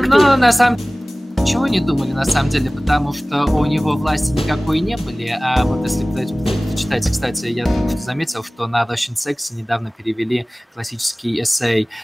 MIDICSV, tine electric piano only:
0, 0, Header, 1, 2, 480
1, 0, Start_track
1, 0, Key_signature, 5, "minor"
1, 0, Tempo, 598205
1, 1102, Time_signature, 7, 3, 24, 8
1, 7557, End_track
2, 0, Start_track
2, 0, Title_t, "Tine electric piano"
2, 0, Program_c, 0, 4
2, 0, Note_on_c, 0, 54, 68
2, 0, Note_on_c, 0, 58, 62
2, 0, Note_on_c, 0, 59, 70
2, 0, Note_on_c, 0, 63, 78
2, 1071, Note_off_c, 0, 54, 0
2, 1071, Note_off_c, 0, 58, 0
2, 1073, Note_off_c, 0, 59, 0
2, 1074, Note_off_c, 0, 63, 0
2, 1101, Note_on_c, 0, 54, 66
2, 1101, Note_on_c, 0, 58, 64
2, 1102, Note_on_c, 0, 61, 70
2, 1104, Note_on_c, 0, 63, 77
2, 2749, Note_off_c, 0, 54, 0
2, 2749, Note_off_c, 0, 58, 0
2, 2749, Note_off_c, 0, 61, 0
2, 2750, Note_off_c, 0, 63, 0
2, 2783, Note_on_c, 0, 52, 71
2, 2784, Note_on_c, 0, 56, 72
2, 2785, Note_on_c, 0, 59, 70
2, 2787, Note_on_c, 0, 63, 83
2, 4429, Note_off_c, 0, 52, 0
2, 4430, Note_off_c, 0, 56, 0
2, 4431, Note_off_c, 0, 59, 0
2, 4431, Note_off_c, 0, 63, 0
2, 4461, Note_on_c, 0, 52, 80
2, 4462, Note_on_c, 0, 56, 74
2, 4462, Note_on_c, 0, 59, 78
2, 4463, Note_on_c, 0, 63, 82
2, 6109, Note_off_c, 0, 52, 0
2, 6109, Note_off_c, 0, 56, 0
2, 6109, Note_off_c, 0, 59, 0
2, 6110, Note_off_c, 0, 63, 0
2, 6143, Note_on_c, 0, 54, 77
2, 6143, Note_on_c, 0, 59, 73
2, 6143, Note_on_c, 0, 63, 83
2, 6144, Note_on_c, 0, 58, 69
2, 6366, Note_off_c, 0, 54, 0
2, 6366, Note_off_c, 0, 58, 0
2, 6366, Note_off_c, 0, 59, 0
2, 6366, Note_off_c, 0, 63, 0
2, 7557, End_track
0, 0, End_of_file